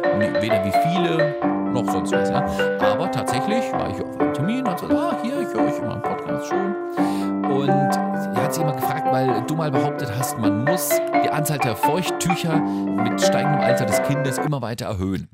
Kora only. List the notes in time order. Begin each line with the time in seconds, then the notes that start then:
Already playing: D3 F4 B4
0.04 D4
0.27 D4
0.51 A4
0.74 D4
0.97 F4
1.43 G2 D5
1.66 E5
2.12 G3 G4
2.58 B4
2.81 C3
3.04 C4
3.27 G4
3.50 C4
3.73 E4
4.20 D3 A4
4.43 B4
4.90 D4
5.36 F4
5.59 D4
5.82 D4
6.05 A4
6.28 D4
6.51 F4
6.98 G2 D5
7.21 E5
7.68 G3 G4
8.14 B4
8.36 C3
8.60 C4
8.82 G4
9.05 C4
9.28 E4
9.75 D3 A4
9.98 B4
10.44 D4
10.91 F4
11.14 D4
11.37 D4
11.60 A4
11.84 D4
12.07 F4
12.52 G2
12.87 E5
12.99 F5
13.11 D5
13.22 G3 E5
13.34 F5
13.45 G5
13.56 A4
13.69 B4
13.80 C5
13.92 C3 B4
14.03 D5
14.14 C5
14.26 B4
14.37 A4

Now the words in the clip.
Weder wie viele noch sonst was, ja. Aber tatsächlich war ich auf einem Termin und so, ah, hier, ich höre euch immer im Podcast, schön. Und sie hat sie immer gefragt, weil du mal behauptet hast, man muss die Anzahl der Feuchttücher mit steigendem Alter des Kindes immer weiter erhöhen.